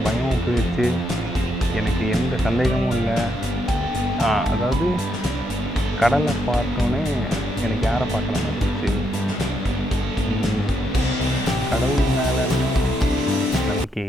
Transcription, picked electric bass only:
0, 0, Header, 1, 2, 480
1, 0, Start_track
1, 0, Key_signature, 0, "major"
1, 0, Tempo, 518135
1, 532, Time_signature, 4, 2, 24, 8
1, 12822, End_track
2, 0, Start_track
2, 0, Title_t, "Picked electric bass"
2, 0, Program_c, 0, 34
2, 48, Note_on_c, 0, 36, 86
2, 206, Note_off_c, 0, 36, 0
2, 291, Note_on_c, 0, 41, 81
2, 448, Note_off_c, 0, 41, 0
2, 531, Note_on_c, 0, 29, 88
2, 688, Note_off_c, 0, 29, 0
2, 772, Note_on_c, 0, 41, 85
2, 929, Note_off_c, 0, 41, 0
2, 1012, Note_on_c, 0, 33, 86
2, 1169, Note_off_c, 0, 33, 0
2, 1254, Note_on_c, 0, 29, 89
2, 1410, Note_off_c, 0, 29, 0
2, 1497, Note_on_c, 0, 29, 88
2, 1652, Note_off_c, 0, 29, 0
2, 1731, Note_on_c, 0, 29, 81
2, 1889, Note_off_c, 0, 29, 0
2, 1971, Note_on_c, 0, 29, 85
2, 2128, Note_off_c, 0, 29, 0
2, 2213, Note_on_c, 0, 29, 77
2, 2370, Note_off_c, 0, 29, 0
2, 2453, Note_on_c, 0, 31, 91
2, 2610, Note_off_c, 0, 31, 0
2, 2692, Note_on_c, 0, 31, 84
2, 2849, Note_off_c, 0, 31, 0
2, 2933, Note_on_c, 0, 31, 84
2, 3090, Note_off_c, 0, 31, 0
2, 3171, Note_on_c, 0, 31, 85
2, 3328, Note_off_c, 0, 31, 0
2, 3419, Note_on_c, 0, 38, 84
2, 3573, Note_off_c, 0, 38, 0
2, 3652, Note_on_c, 0, 31, 83
2, 3809, Note_off_c, 0, 31, 0
2, 3892, Note_on_c, 0, 38, 84
2, 4049, Note_off_c, 0, 38, 0
2, 4137, Note_on_c, 0, 43, 84
2, 4292, Note_off_c, 0, 43, 0
2, 4375, Note_on_c, 0, 31, 94
2, 4531, Note_off_c, 0, 31, 0
2, 4610, Note_on_c, 0, 43, 85
2, 4768, Note_off_c, 0, 43, 0
2, 4851, Note_on_c, 0, 36, 90
2, 5009, Note_off_c, 0, 36, 0
2, 5087, Note_on_c, 0, 31, 85
2, 5245, Note_off_c, 0, 31, 0
2, 5339, Note_on_c, 0, 31, 85
2, 5494, Note_off_c, 0, 31, 0
2, 5573, Note_on_c, 0, 31, 85
2, 5730, Note_off_c, 0, 31, 0
2, 5817, Note_on_c, 0, 31, 91
2, 5972, Note_off_c, 0, 31, 0
2, 6057, Note_on_c, 0, 31, 85
2, 6212, Note_off_c, 0, 31, 0
2, 6295, Note_on_c, 0, 31, 89
2, 6452, Note_off_c, 0, 31, 0
2, 6537, Note_on_c, 0, 31, 93
2, 6693, Note_off_c, 0, 31, 0
2, 6775, Note_on_c, 0, 31, 85
2, 6932, Note_off_c, 0, 31, 0
2, 7012, Note_on_c, 0, 31, 90
2, 7170, Note_off_c, 0, 31, 0
2, 7257, Note_on_c, 0, 38, 87
2, 7413, Note_off_c, 0, 38, 0
2, 7495, Note_on_c, 0, 31, 87
2, 7652, Note_off_c, 0, 31, 0
2, 7737, Note_on_c, 0, 38, 87
2, 7893, Note_off_c, 0, 38, 0
2, 7979, Note_on_c, 0, 43, 83
2, 8135, Note_off_c, 0, 43, 0
2, 8220, Note_on_c, 0, 31, 92
2, 8376, Note_off_c, 0, 31, 0
2, 8459, Note_on_c, 0, 43, 85
2, 8615, Note_off_c, 0, 43, 0
2, 8696, Note_on_c, 0, 36, 83
2, 8853, Note_off_c, 0, 36, 0
2, 8944, Note_on_c, 0, 31, 90
2, 9098, Note_off_c, 0, 31, 0
2, 9185, Note_on_c, 0, 31, 87
2, 9339, Note_off_c, 0, 31, 0
2, 9424, Note_on_c, 0, 31, 85
2, 9578, Note_off_c, 0, 31, 0
2, 9658, Note_on_c, 0, 31, 87
2, 9815, Note_off_c, 0, 31, 0
2, 9902, Note_on_c, 0, 31, 82
2, 10057, Note_off_c, 0, 31, 0
2, 10143, Note_on_c, 0, 36, 100
2, 10286, Note_off_c, 0, 36, 0
2, 10377, Note_on_c, 0, 36, 89
2, 10521, Note_off_c, 0, 36, 0
2, 10621, Note_on_c, 0, 33, 92
2, 10764, Note_off_c, 0, 33, 0
2, 10859, Note_on_c, 0, 36, 94
2, 11002, Note_off_c, 0, 36, 0
2, 11099, Note_on_c, 0, 36, 92
2, 11243, Note_off_c, 0, 36, 0
2, 11343, Note_on_c, 0, 36, 90
2, 11485, Note_off_c, 0, 36, 0
2, 11583, Note_on_c, 0, 36, 97
2, 11725, Note_off_c, 0, 36, 0
2, 11819, Note_on_c, 0, 36, 87
2, 11962, Note_off_c, 0, 36, 0
2, 12060, Note_on_c, 0, 36, 103
2, 12202, Note_off_c, 0, 36, 0
2, 12297, Note_on_c, 0, 43, 93
2, 12440, Note_off_c, 0, 43, 0
2, 12533, Note_on_c, 0, 36, 94
2, 12677, Note_off_c, 0, 36, 0
2, 12776, Note_on_c, 0, 36, 99
2, 12822, Note_off_c, 0, 36, 0
2, 12822, End_track
0, 0, End_of_file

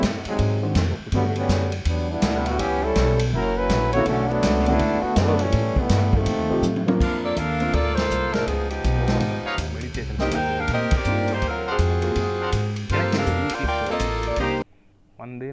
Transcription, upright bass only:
0, 0, Header, 1, 3, 480
1, 0, Start_track
1, 0, Tempo, 368098
1, 1467, Time_signature, 4, 2, 24, 8
1, 19066, End_track
2, 0, Start_track
2, 0, Title_t, "Upright bass"
2, 0, Program_c, 0, 32
2, 31, Note_on_c, 0, 42, 93
2, 312, Note_off_c, 0, 42, 0
2, 508, Note_on_c, 0, 44, 84
2, 973, Note_off_c, 0, 44, 0
2, 980, Note_on_c, 0, 41, 92
2, 1265, Note_off_c, 0, 41, 0
2, 1460, Note_on_c, 0, 43, 75
2, 1928, Note_off_c, 0, 43, 0
2, 1939, Note_on_c, 0, 42, 86
2, 2407, Note_off_c, 0, 42, 0
2, 2419, Note_on_c, 0, 40, 88
2, 2887, Note_off_c, 0, 40, 0
2, 2896, Note_on_c, 0, 38, 90
2, 3365, Note_off_c, 0, 38, 0
2, 3380, Note_on_c, 0, 37, 79
2, 3846, Note_off_c, 0, 37, 0
2, 3861, Note_on_c, 0, 35, 97
2, 4327, Note_off_c, 0, 35, 0
2, 4341, Note_on_c, 0, 30, 85
2, 4806, Note_off_c, 0, 30, 0
2, 4824, Note_on_c, 0, 34, 90
2, 5287, Note_off_c, 0, 34, 0
2, 5295, Note_on_c, 0, 35, 78
2, 5762, Note_off_c, 0, 35, 0
2, 5775, Note_on_c, 0, 37, 97
2, 6241, Note_off_c, 0, 37, 0
2, 6250, Note_on_c, 0, 38, 87
2, 6535, Note_off_c, 0, 38, 0
2, 6732, Note_on_c, 0, 42, 90
2, 7199, Note_off_c, 0, 42, 0
2, 7212, Note_on_c, 0, 45, 86
2, 7496, Note_off_c, 0, 45, 0
2, 7686, Note_on_c, 0, 43, 89
2, 8156, Note_off_c, 0, 43, 0
2, 8167, Note_on_c, 0, 41, 81
2, 8327, Note_off_c, 0, 41, 0
2, 8327, Note_on_c, 0, 39, 57
2, 8470, Note_off_c, 0, 39, 0
2, 8478, Note_on_c, 0, 36, 60
2, 8623, Note_off_c, 0, 36, 0
2, 8631, Note_on_c, 0, 45, 81
2, 9108, Note_off_c, 0, 45, 0
2, 9133, Note_on_c, 0, 41, 84
2, 9596, Note_off_c, 0, 41, 0
2, 9604, Note_on_c, 0, 39, 92
2, 10075, Note_off_c, 0, 39, 0
2, 10086, Note_on_c, 0, 38, 85
2, 10557, Note_off_c, 0, 38, 0
2, 10573, Note_on_c, 0, 36, 79
2, 11037, Note_off_c, 0, 36, 0
2, 11044, Note_on_c, 0, 37, 74
2, 11516, Note_off_c, 0, 37, 0
2, 11531, Note_on_c, 0, 35, 92
2, 12000, Note_off_c, 0, 35, 0
2, 12008, Note_on_c, 0, 32, 84
2, 12295, Note_off_c, 0, 32, 0
2, 12487, Note_on_c, 0, 39, 81
2, 12959, Note_off_c, 0, 39, 0
2, 12972, Note_on_c, 0, 36, 79
2, 13439, Note_off_c, 0, 36, 0
2, 13447, Note_on_c, 0, 39, 80
2, 13920, Note_off_c, 0, 39, 0
2, 13933, Note_on_c, 0, 46, 89
2, 14219, Note_off_c, 0, 46, 0
2, 14407, Note_on_c, 0, 43, 77
2, 14880, Note_off_c, 0, 43, 0
2, 14889, Note_on_c, 0, 38, 76
2, 15362, Note_off_c, 0, 38, 0
2, 15372, Note_on_c, 0, 41, 87
2, 15843, Note_off_c, 0, 41, 0
2, 15855, Note_on_c, 0, 42, 80
2, 16325, Note_off_c, 0, 42, 0
2, 16333, Note_on_c, 0, 44, 85
2, 16805, Note_off_c, 0, 44, 0
2, 16816, Note_on_c, 0, 43, 76
2, 17287, Note_off_c, 0, 43, 0
2, 17296, Note_on_c, 0, 41, 84
2, 17583, Note_off_c, 0, 41, 0
2, 17779, Note_on_c, 0, 38, 80
2, 18249, Note_off_c, 0, 38, 0
2, 18255, Note_on_c, 0, 33, 82
2, 18727, Note_off_c, 0, 33, 0
2, 18738, Note_on_c, 0, 36, 82
2, 19066, Note_off_c, 0, 36, 0
2, 19066, End_track
3, 0, Start_track
3, 0, Title_t, "Muted upright bass strokes"
3, 329, Note_on_c, 9, 29, 39
3, 459, Note_off_c, 9, 29, 0
3, 1292, Note_on_c, 9, 29, 36
3, 1423, Note_off_c, 9, 29, 0
3, 6556, Note_on_c, 9, 29, 43
3, 6686, Note_off_c, 9, 29, 0
3, 7514, Note_on_c, 9, 29, 44
3, 7644, Note_off_c, 9, 29, 0
3, 12308, Note_on_c, 9, 29, 37
3, 12438, Note_off_c, 9, 29, 0
3, 14238, Note_on_c, 9, 29, 41
3, 14369, Note_off_c, 9, 29, 0
3, 17606, Note_on_c, 9, 29, 37
3, 17737, Note_off_c, 9, 29, 0
3, 19066, End_track
0, 0, End_of_file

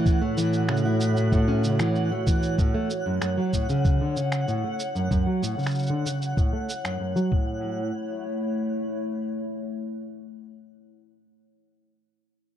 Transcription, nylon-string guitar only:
0, 0, Header, 1, 2, 480
1, 0, Start_track
1, 0, Key_signature, 3, "major"
1, 0, Tempo, 631579
1, 43, Time_signature, 4, 2, 24, 8
1, 9549, End_track
2, 0, Start_track
2, 0, Title_t, "Nylon-string guitar"
2, 0, Program_c, 0, 24
2, 0, Note_on_c, 0, 52, 99
2, 152, Note_off_c, 0, 52, 0
2, 163, Note_on_c, 0, 57, 70
2, 271, Note_off_c, 0, 57, 0
2, 284, Note_on_c, 0, 52, 71
2, 511, Note_off_c, 0, 52, 0
2, 524, Note_on_c, 0, 49, 73
2, 631, Note_off_c, 0, 49, 0
2, 647, Note_on_c, 0, 64, 71
2, 759, Note_off_c, 0, 64, 0
2, 885, Note_on_c, 0, 45, 68
2, 992, Note_off_c, 0, 45, 0
2, 1006, Note_on_c, 0, 45, 93
2, 1112, Note_off_c, 0, 45, 0
2, 1125, Note_on_c, 0, 61, 95
2, 1232, Note_off_c, 0, 61, 0
2, 1246, Note_on_c, 0, 49, 72
2, 1352, Note_off_c, 0, 49, 0
2, 1367, Note_on_c, 0, 52, 93
2, 1593, Note_off_c, 0, 52, 0
2, 1607, Note_on_c, 0, 57, 66
2, 1713, Note_off_c, 0, 57, 0
2, 1726, Note_on_c, 0, 52, 71
2, 1952, Note_off_c, 0, 52, 0
2, 1966, Note_on_c, 0, 45, 74
2, 2072, Note_off_c, 0, 45, 0
2, 2085, Note_on_c, 0, 57, 73
2, 2198, Note_off_c, 0, 57, 0
2, 2326, Note_on_c, 0, 42, 69
2, 2432, Note_off_c, 0, 42, 0
2, 2446, Note_on_c, 0, 42, 82
2, 2552, Note_off_c, 0, 42, 0
2, 2565, Note_on_c, 0, 54, 95
2, 2672, Note_off_c, 0, 54, 0
2, 2688, Note_on_c, 0, 45, 63
2, 2793, Note_off_c, 0, 45, 0
2, 2808, Note_on_c, 0, 49, 97
2, 3033, Note_off_c, 0, 49, 0
2, 3046, Note_on_c, 0, 50, 67
2, 3152, Note_off_c, 0, 50, 0
2, 3167, Note_on_c, 0, 49, 69
2, 3393, Note_off_c, 0, 49, 0
2, 3406, Note_on_c, 0, 45, 72
2, 3512, Note_off_c, 0, 45, 0
2, 3526, Note_on_c, 0, 57, 66
2, 3638, Note_off_c, 0, 57, 0
2, 3764, Note_on_c, 0, 42, 66
2, 3871, Note_off_c, 0, 42, 0
2, 3883, Note_on_c, 0, 42, 88
2, 3991, Note_off_c, 0, 42, 0
2, 4003, Note_on_c, 0, 54, 84
2, 4110, Note_off_c, 0, 54, 0
2, 4122, Note_on_c, 0, 45, 69
2, 4230, Note_off_c, 0, 45, 0
2, 4240, Note_on_c, 0, 49, 81
2, 4469, Note_off_c, 0, 49, 0
2, 4481, Note_on_c, 0, 50, 68
2, 4590, Note_off_c, 0, 50, 0
2, 4604, Note_on_c, 0, 49, 62
2, 4831, Note_off_c, 0, 49, 0
2, 4843, Note_on_c, 0, 45, 67
2, 4951, Note_off_c, 0, 45, 0
2, 4962, Note_on_c, 0, 57, 63
2, 5076, Note_off_c, 0, 57, 0
2, 5201, Note_on_c, 0, 42, 61
2, 5310, Note_off_c, 0, 42, 0
2, 5320, Note_on_c, 0, 42, 81
2, 5429, Note_off_c, 0, 42, 0
2, 5440, Note_on_c, 0, 54, 87
2, 5549, Note_off_c, 0, 54, 0
2, 5560, Note_on_c, 0, 45, 79
2, 6011, Note_off_c, 0, 45, 0
2, 9549, End_track
0, 0, End_of_file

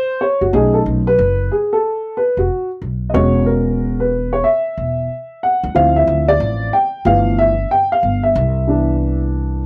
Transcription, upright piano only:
0, 0, Header, 1, 2, 480
1, 0, Start_track
1, 0, Tempo, 652174
1, 392, Time_signature, 4, 2, 24, 8
1, 7108, End_track
2, 0, Start_track
2, 0, Title_t, "Upright piano"
2, 0, Program_c, 0, 0
2, 0, Note_on_c, 0, 72, 112
2, 154, Note_on_c, 0, 73, 86
2, 162, Note_off_c, 0, 72, 0
2, 302, Note_on_c, 0, 66, 73
2, 309, Note_off_c, 0, 73, 0
2, 384, Note_off_c, 0, 66, 0
2, 386, Note_on_c, 0, 57, 58
2, 391, Note_on_c, 0, 61, 47
2, 395, Note_on_c, 0, 63, 68
2, 396, Note_on_c, 0, 68, 94
2, 535, Note_off_c, 0, 68, 0
2, 544, Note_on_c, 0, 69, 80
2, 598, Note_off_c, 0, 69, 0
2, 732, Note_off_c, 0, 57, 0
2, 734, Note_off_c, 0, 61, 0
2, 737, Note_off_c, 0, 63, 0
2, 789, Note_on_c, 0, 71, 104
2, 1115, Note_on_c, 0, 68, 75
2, 1124, Note_off_c, 0, 71, 0
2, 1269, Note_off_c, 0, 68, 0
2, 1270, Note_on_c, 0, 69, 82
2, 1598, Note_on_c, 0, 71, 85
2, 1605, Note_off_c, 0, 69, 0
2, 1751, Note_off_c, 0, 71, 0
2, 1753, Note_on_c, 0, 66, 69
2, 1972, Note_off_c, 0, 66, 0
2, 2279, Note_on_c, 0, 75, 62
2, 2306, Note_on_c, 0, 56, 56
2, 2312, Note_on_c, 0, 61, 51
2, 2312, Note_on_c, 0, 73, 95
2, 2314, Note_off_c, 0, 75, 0
2, 2315, Note_on_c, 0, 66, 65
2, 2549, Note_on_c, 0, 70, 78
2, 2559, Note_off_c, 0, 73, 0
2, 2945, Note_on_c, 0, 71, 79
2, 2953, Note_off_c, 0, 70, 0
2, 2999, Note_off_c, 0, 56, 0
2, 3002, Note_off_c, 0, 61, 0
2, 3004, Note_off_c, 0, 66, 0
2, 3186, Note_on_c, 0, 73, 86
2, 3191, Note_off_c, 0, 71, 0
2, 3268, Note_on_c, 0, 76, 98
2, 3275, Note_off_c, 0, 73, 0
2, 3998, Note_on_c, 0, 78, 92
2, 4011, Note_off_c, 0, 76, 0
2, 4218, Note_off_c, 0, 78, 0
2, 4228, Note_on_c, 0, 53, 58
2, 4233, Note_on_c, 0, 60, 55
2, 4237, Note_on_c, 0, 64, 59
2, 4237, Note_on_c, 0, 77, 96
2, 4376, Note_off_c, 0, 77, 0
2, 4388, Note_on_c, 0, 76, 89
2, 4625, Note_on_c, 0, 74, 110
2, 4633, Note_off_c, 0, 76, 0
2, 4920, Note_off_c, 0, 53, 0
2, 4923, Note_off_c, 0, 60, 0
2, 4925, Note_off_c, 0, 64, 0
2, 4954, Note_on_c, 0, 79, 91
2, 4962, Note_off_c, 0, 74, 0
2, 5190, Note_on_c, 0, 53, 55
2, 5193, Note_on_c, 0, 57, 52
2, 5198, Note_on_c, 0, 59, 57
2, 5198, Note_on_c, 0, 77, 104
2, 5200, Note_off_c, 0, 79, 0
2, 5200, Note_on_c, 0, 52, 68
2, 5436, Note_on_c, 0, 76, 97
2, 5442, Note_off_c, 0, 77, 0
2, 5534, Note_off_c, 0, 53, 0
2, 5536, Note_off_c, 0, 57, 0
2, 5538, Note_off_c, 0, 59, 0
2, 5539, Note_off_c, 0, 52, 0
2, 5657, Note_off_c, 0, 76, 0
2, 5676, Note_on_c, 0, 79, 102
2, 5830, Note_off_c, 0, 79, 0
2, 5830, Note_on_c, 0, 77, 95
2, 6050, Note_off_c, 0, 77, 0
2, 6060, Note_on_c, 0, 76, 83
2, 6385, Note_on_c, 0, 52, 55
2, 6387, Note_on_c, 0, 59, 49
2, 6393, Note_on_c, 0, 62, 62
2, 6752, Note_off_c, 0, 76, 0
2, 7079, Note_off_c, 0, 52, 0
2, 7080, Note_off_c, 0, 59, 0
2, 7083, Note_off_c, 0, 62, 0
2, 7108, End_track
0, 0, End_of_file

